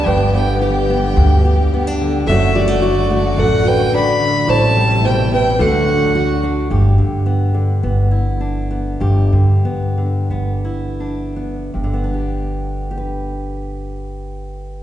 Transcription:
Already playing: D3 G3 B3 D4 G4
0.05 G1 G2 B4 G5
0.34 B3 B4 G5
0.61 G4 B4 G5
0.90 B3
1.16 D2 G2
1.45 G4
1.74 B3
1.87 D4
2.01 D3
2.27 F#1 F#2 D3 F#3 A3 D4 F#4 A4 E5
2.31 F#4
2.55 G3 F#4 D5
2.68 A3
2.82 F#4
3.10 A3
3.36 A1 F#2 A4 F#5
3.65 F#4 B4 G5
3.93 D4 D5 B5
4.20 D3
4.47 A1 A2 C3 G3 E4 C5 A5
4.76 G3
5.03 B2 C5 G5
5.31 C3 B4 G5
5.58 D2 D3 F#3 A3 D4 F#4 A4 F#5
5.88 D4
6.15 F#4
6.43 D4
6.70 G1 G2 G4
6.98 G2 D3
7.26 B3
7.54 D3
7.83 G1 B3
8.11 E4
8.41 D4
8.70 B3
9.00 G1 G2 G4
9.32 G2 D3
9.65 B3
9.98 D3
10.30 G1 B3
10.65 E4
11.00 D4
11.36 B3
11.74 G1 G2
11.84 D3
11.94 B3
12.04 D4
12.14 G4
12.91 G4
12.97 B4

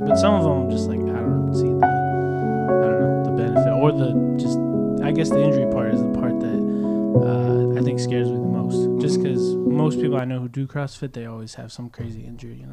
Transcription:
Already playing: G#3 C#4 G#4 F#5
0.10 F#2 E5
0.40 F#4
0.68 A3
0.97 F#4
1.26 C#3
1.54 F#4
1.83 C#3 F#5
2.12 F#4
2.42 A3
2.68 F#4 C#5
2.99 C#3
3.28 F#4
3.56 C#3 E5
3.85 E4
4.15 B3
4.45 E4
4.73 G#3
5.03 E4
5.31 G#3 C#5
5.61 E4
5.92 B3
6.22 E4
6.52 G#3
6.84 E4
7.14 B2 B4
7.48 F#4
7.80 B3
8.11 F#4
8.42 F#3
8.73 F#4
9.05 F#3
9.36 F#4
9.66 B3
9.97 F#4

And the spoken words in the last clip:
But some of them, I'm just like I don't see the, I don't know the benefit or the just. I guess the injury part is the part that uh, I think scares me the most. Just Mhm. because most people I know who do CrossFit, they always have some crazy injury, and